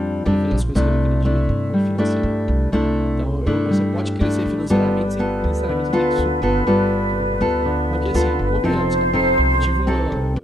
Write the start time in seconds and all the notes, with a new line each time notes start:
Already playing: F2 F3 G3 C4 D4
0.26 F2 G3 C4 D4
0.51 A#1
0.75 C2 C3 A3 D4 E4
1.25 A3 D4 E4
1.49 G2
1.74 G3
1.98 A3 D4 E4
2.23 G2
2.48 C2
2.72 C2 C3 A3 D4 E4
3.46 G2 A3 D4 E4
3.71 G3
4.21 G2 A3 D4 E4
4.46 A1
4.70 G1 G3 B3 F4 A4 B4
5.19 B3 F4 A4
5.44 D2
5.69 D3
5.93 B3 F4 A4
6.18 D2
6.42 G1 B3 F4 A4
6.67 G1 G3 B3 F4 A4
7.41 D2 B3 F4 A4
7.65 D3
8.15 D2 B3 F4 A4
8.39 G1
8.64 F1 F3 C4 D#4 A4 C5
9.13 C4 D#4 A4
9.38 C2
9.63 C3
9.87 C4 D#4 A4
10.12 C2
10.36 F1 E3